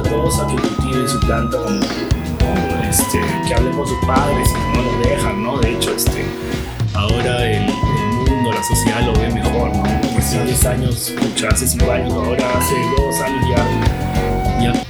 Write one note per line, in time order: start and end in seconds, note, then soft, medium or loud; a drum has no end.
0.02 0.27 C#2 loud
0.02 0.25 B3 medium
0.02 1.47 C#4 medium
0.02 1.48 D#4 medium
0.02 1.48 E4 medium
0.02 0.19 E4 medium
0.02 1.48 G#4 medium
0.02 1.49 B4 medium
0.02 closed hi-hat medium
0.02 muted conga soft
0.06 0.18 G#4 loud
0.06 0.58 B5 loud
0.18 muted clean electric guitar stroke soft
0.18 muted conga soft
0.18 high conga medium
0.33 0.56 C#2 loud
0.33 muted clean electric guitar stroke soft
0.33 closed hi-hat medium
0.48 0.65 B3 medium
0.48 0.65 E4 medium
0.48 0.64 G#4 medium
0.48 closed hi-hat soft
0.57 0.65 D6 medium
0.63 2.10 D#6 loud
0.63 snare loud
0.63 muted conga soft
0.78 0.89 C#2 medium
0.78 muted clean electric guitar stroke soft
0.93 1.15 C#3 loud
0.93 1.13 B3 medium
0.93 1.08 E4 medium
0.93 1.07 G#4 loud
0.93 closed hi-hat medium
0.93 low conga medium
1.08 muted clean electric guitar stroke soft
1.08 snare soft
1.08 closed hi-hat soft
1.22 1.45 C#2 loud
1.22 1.42 B3 medium
1.22 1.37 E4 medium
1.22 1.37 G#4 loud
1.22 kick medium
1.22 closed hi-hat medium
1.22 low conga medium
1.37 muted clean electric guitar stroke soft
1.37 closed hi-hat soft
1.37 muted conga soft
1.52 2.40 C#4 medium
1.52 2.40 D#4 medium
1.52 2.37 E4 medium
1.52 2.40 G#4 medium
1.52 2.40 A#4 medium
1.52 muted clean electric guitar stroke soft
1.52 closed hi-hat medium
1.67 1.80 B3 medium
1.67 1.81 E4 medium
1.67 1.82 A#4 medium
1.67 closed hi-hat medium
1.81 muted clean electric guitar stroke soft
1.81 snare loud
1.81 muted conga soft
1.96 2.10 B3 medium
1.96 2.11 E4 medium
1.96 2.12 G#4 medium
1.96 muted conga soft
2.11 2.33 D#2 medium
2.11 2.26 B3 medium
2.11 2.26 E4 medium
2.11 2.25 G#4 medium
2.11 kick loud
2.11 closed hi-hat medium
2.11 high conga medium
2.11 low conga medium
2.25 muted clean electric guitar stroke soft
2.25 closed hi-hat medium
2.25 high conga medium
2.39 2.63 E2 loud
2.39 2.60 G3 medium
2.39 4.12 B3 medium
2.39 2.56 B3 medium
2.39 4.12 E4 medium
2.39 2.55 F#4 medium
2.39 4.13 G4 medium
2.39 4.13 B4 medium
2.39 3.02 G5 loud
2.39 kick loud
2.39 closed hi-hat medium
2.39 muted conga soft
2.54 muted clean electric guitar stroke soft
2.54 closed hi-hat soft
2.54 muted conga soft
2.54 high conga medium
2.69 2.92 E2 loud
2.69 muted clean electric guitar stroke soft
2.69 closed hi-hat medium
2.84 3.01 G3 medium
2.84 3.00 B3 medium
2.84 3.00 F#4 medium
2.84 closed hi-hat soft
2.98 3.31 B5 loud
2.98 snare loud
2.98 muted conga soft
3.13 3.25 E2 loud
3.13 muted clean electric guitar stroke medium
3.13 muted conga soft
3.27 3.51 E3 loud
3.27 3.48 G3 medium
3.27 3.44 B3 loud
3.27 3.42 F#4 loud
3.27 3.61 A#5 loud
3.27 closed hi-hat medium
3.27 low conga medium
3.43 muted clean electric guitar stroke medium
3.43 snare soft
3.43 closed hi-hat soft
3.57 3.80 E3 loud
3.57 3.78 G3 medium
3.57 3.74 B3 medium
3.57 3.73 F#4 loud
3.57 6.52 B5 loud
3.57 kick medium
3.57 closed hi-hat medium
3.57 muted conga soft
3.57 low conga medium
3.72 muted clean electric guitar stroke soft
3.72 closed hi-hat soft
3.87 muted clean electric guitar stroke soft
3.87 closed hi-hat medium
4.02 4.13 E2 loud
4.02 4.16 G3 soft
4.02 4.16 B3 medium
4.02 4.17 G4 medium
4.02 closed hi-hat medium
4.15 4.28 G1 medium
4.15 4.74 A3 medium
4.15 4.74 D4 medium
4.15 4.75 F4 medium
4.15 4.75 G4 medium
4.15 4.75 B4 medium
4.15 snare loud
4.30 4.42 A1 loud
4.30 4.44 A3 medium
4.30 4.45 B3 medium
4.30 4.46 F4 medium
4.45 4.60 E1 loud
4.45 4.61 A3 medium
4.45 4.61 B3 medium
4.45 4.59 F4 medium
4.45 kick loud
4.45 closed hi-hat loud
4.45 high conga medium
4.45 low conga medium
4.60 4.71 F1 loud
4.60 muted clean electric guitar stroke soft
4.60 closed hi-hat medium
4.60 high conga medium
4.73 4.95 F#1 loud
4.73 4.94 A#3 loud
4.73 4.95 A#3 loud
4.73 4.94 E4 loud
4.73 4.96 E4 loud
4.73 4.94 F#4 loud
4.73 4.96 F#4 loud
4.73 4.95 C#5 loud
4.73 kick loud
4.73 snare loud
4.73 crash medium
5.03 5.24 F#1 loud
5.03 5.23 A#3 loud
5.03 5.25 A#3 loud
5.03 5.23 E4 loud
5.03 5.25 E4 loud
5.03 5.24 F#4 loud
5.03 5.24 C#5 loud
5.03 kick loud
5.03 snare loud
5.62 5.83 F#1 loud
5.62 5.82 A#3 loud
5.62 5.83 A#3 loud
5.62 5.83 E4 loud
5.62 5.83 F#4 loud
5.62 5.84 C#5 loud
5.62 kick loud
5.62 snare loud
6.06 6.27 F#1 loud
6.06 6.26 A#3 loud
6.06 6.27 A#3 loud
6.06 6.27 E4 loud
6.06 6.27 F#4 loud
6.06 6.28 C#5 loud
6.06 kick loud
6.06 snare loud
6.06 crash medium
6.51 snare medium
6.80 mid tom loud
6.95 floor tom medium
7.08 7.32 G#1 loud
7.08 9.40 A#2 medium
7.08 7.29 B3 medium
7.08 9.40 D#4 medium
7.08 7.23 F#4 loud
7.08 9.41 F#4 medium
7.08 9.41 G#4 medium
7.08 7.22 G#4 loud
7.08 7.17 A#4 medium
7.08 7.71 F#5 loud
7.08 kick loud
7.08 closed hi-hat loud
7.17 9.44 B4 medium
7.23 muted clean electric guitar stroke soft
7.23 closed hi-hat soft
7.23 high conga medium
7.38 7.61 G#1 medium
7.38 muted clean electric guitar stroke soft
7.38 closed hi-hat medium
7.53 7.70 B3 medium
7.53 7.69 F#4 medium
7.53 7.69 G#4 medium
7.53 closed hi-hat soft
7.67 8.27 B5 loud
7.67 snare loud
7.67 muted conga soft
7.82 7.94 G#1 loud
7.82 muted clean electric guitar stroke soft
7.97 8.20 G#2 loud
7.97 8.17 B3 medium
7.97 8.11 F#4 loud
7.97 8.10 G#4 medium
7.97 closed hi-hat medium
7.97 low conga medium
8.11 muted clean electric guitar stroke medium
8.11 closed hi-hat soft
8.26 8.49 G#2 loud
8.26 8.46 B3 medium
8.26 8.41 F#4 medium
8.26 8.40 G#4 medium
8.26 8.89 A#5 loud
8.26 kick medium
8.26 closed hi-hat medium
8.26 muted conga soft
8.26 low conga medium
8.41 muted clean electric guitar stroke medium
8.41 muted conga soft
8.55 muted clean electric guitar stroke soft
8.55 closed hi-hat medium
8.70 8.83 G#1 medium
8.70 8.83 B3 medium
8.70 8.84 F#4 medium
8.70 8.85 A#4 medium
8.70 closed hi-hat medium
8.84 9.17 G#5 loud
8.84 muted clean electric guitar stroke medium
8.84 snare loud
8.99 9.12 B1 medium
8.99 9.13 B3 medium
8.99 9.14 F#4 medium
8.99 9.15 G#4 medium
8.99 closed hi-hat soft
9.14 9.26 B1 loud
9.14 9.30 B3 medium
9.14 9.29 F#4 medium
9.14 9.28 G#4 medium
9.14 10.92 F#5 medium
9.14 kick loud
9.14 closed hi-hat medium
9.14 high conga medium
9.14 low conga medium
9.29 9.41 C2 medium
9.29 muted clean electric guitar stroke medium
9.29 closed hi-hat medium
9.29 high conga medium
9.43 9.67 C#2 loud
9.43 9.64 B3 loud
9.43 11.75 C#4 medium
9.43 11.75 D#4 medium
9.43 9.58 E4 medium
9.43 11.75 E4 medium
9.43 9.57 G#4 loud
9.43 11.76 G#4 medium
9.43 11.76 B4 medium
9.43 closed hi-hat loud
9.58 muted clean electric guitar stroke medium
9.58 closed hi-hat soft
9.58 high conga medium
9.72 9.96 C#2 loud
9.72 muted clean electric guitar stroke soft
9.72 closed hi-hat medium
9.88 10.05 B3 medium
9.88 10.04 E4 medium
9.88 10.04 G#4 medium
9.88 closed hi-hat soft
10.03 snare loud
10.17 10.29 C#2 medium
10.17 muted clean electric guitar stroke medium
10.17 muted conga soft
10.32 10.55 C#3 loud
10.32 10.53 B3 loud
10.32 10.47 E4 loud
10.32 10.46 G#4 loud
10.32 closed hi-hat medium
10.32 low conga medium
10.47 muted clean electric guitar stroke medium
10.47 snare soft
10.47 closed hi-hat soft
10.61 10.85 C#2 loud
10.61 10.82 B3 medium
10.61 10.76 E4 medium
10.61 10.75 G#4 medium
10.61 kick medium
10.61 closed hi-hat medium
10.61 muted conga soft
10.61 low conga medium
10.76 muted clean electric guitar stroke soft
10.76 closed hi-hat soft
10.76 muted conga soft
10.91 muted clean electric guitar stroke soft
10.91 closed hi-hat medium
11.06 11.20 B3 medium
11.06 11.20 E4 medium
11.06 11.22 A#4 medium
11.06 closed hi-hat medium
11.21 muted clean electric guitar stroke soft
11.21 snare loud
11.21 muted conga soft
11.36 11.49 B3 medium
11.36 11.50 E4 medium
11.36 11.51 G#4 medium
11.36 muted conga soft
11.50 11.73 D#2 loud
11.50 11.66 B3 medium
11.50 11.65 E4 medium
11.50 11.64 G#4 medium
11.50 kick loud
11.50 closed hi-hat medium
11.50 high conga medium
11.50 low conga medium
11.65 muted clean electric guitar stroke soft
11.65 closed hi-hat medium
11.65 high conga medium
11.79 12.02 E2 loud
11.79 12.00 G3 medium
11.79 13.52 B3 medium
11.79 11.94 B3 loud
11.79 13.52 E4 medium
11.79 13.52 F#4 medium
11.79 11.94 F#4 medium
11.79 13.53 G4 medium
11.79 13.53 B4 medium
11.79 12.04 E5 loud
11.79 kick loud
11.79 closed hi-hat medium
11.79 muted conga soft
11.95 muted clean electric guitar stroke soft
11.95 muted conga soft
11.95 high conga medium
12.02 12.12 F#5 medium
12.09 12.32 E2 loud
12.09 12.22 E5 medium
12.09 muted clean electric guitar stroke medium
12.09 closed hi-hat medium
12.20 12.39 B3 medium
12.20 12.39 F#4 medium
12.20 12.30 D#5 medium
12.20 closed hi-hat soft
12.24 12.40 G3 medium
12.29 12.41 E5 loud
12.39 13.01 B5 loud
12.39 snare loud
12.53 12.65 E2 loud
12.53 muted clean electric guitar stroke soft
12.53 muted conga soft
12.68 12.90 E3 loud
12.68 12.88 G3 loud
12.68 12.83 B3 medium
12.68 12.81 F#4 loud
12.68 closed hi-hat medium
12.68 low conga medium
12.82 muted clean electric guitar stroke medium
12.82 closed hi-hat soft
12.97 13.20 E3 loud
12.97 13.59 A#5 loud
12.97 muted clean electric guitar stroke soft
12.97 kick medium
12.97 closed hi-hat medium
12.97 muted conga soft
12.97 low conga medium
13.11 muted clean electric guitar stroke soft
13.25 13.46 G3 loud
13.25 13.40 B3 medium
13.25 13.39 F#4 loud
13.25 closed hi-hat medium
13.40 13.53 E2 medium
13.40 muted clean electric guitar stroke medium
13.40 closed hi-hat medium
13.55 13.72 G1 loud
13.55 14.15 A3 medium
13.55 14.15 D4 medium
13.55 14.15 F4 medium
13.55 14.15 G4 medium
13.55 13.63 A4 medium
13.55 13.89 A5 loud
13.55 muted clean electric guitar stroke soft
13.55 snare loud
13.64 14.19 B4 medium
13.70 13.82 A1 medium
13.70 13.83 A3 medium
13.70 13.84 B3 medium
13.70 13.85 F4 medium
13.70 closed hi-hat soft
13.70 muted conga soft
13.84 13.97 E1 medium
13.84 14.00 A3 medium
13.84 13.99 B3 medium
13.84 13.98 F4 medium
13.84 14.83 F#5 loud
13.84 kick loud
13.84 closed hi-hat medium
13.84 high conga medium
13.84 low conga medium
13.99 14.12 F1 loud
13.99 muted clean electric guitar stroke medium
13.99 closed hi-hat medium
13.99 high conga medium
14.13 14.38 F#1 loud
14.13 14.83 G#3 medium
14.13 14.34 A#3 medium
14.13 14.83 C#4 medium
14.13 14.29 E4 medium
14.13 14.83 E4 medium
14.13 14.28 F#4 medium
14.13 14.83 F#4 medium
14.13 14.83 A#4 medium
14.13 closed hi-hat medium
14.29 muted clean electric guitar stroke soft
14.29 muted conga soft
14.29 high conga medium
14.44 14.67 F#1 loud
14.44 muted clean electric guitar stroke soft
14.44 closed hi-hat medium
14.58 14.75 A#3 soft
14.58 14.75 E4 medium
14.58 14.74 F#4 medium
14.58 closed hi-hat soft
14.74 snare loud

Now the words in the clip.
a todos a que cultiven su planta, como ¿no? este, que hablen con sus padres y no los dejan, ¿no? De hecho, este, ahora el, el mundo, la sociedad lo ve mejor, ¿no? Hace Exacto. 10 años, pucha, hace 5 años, ahora hace 2 años ya, ya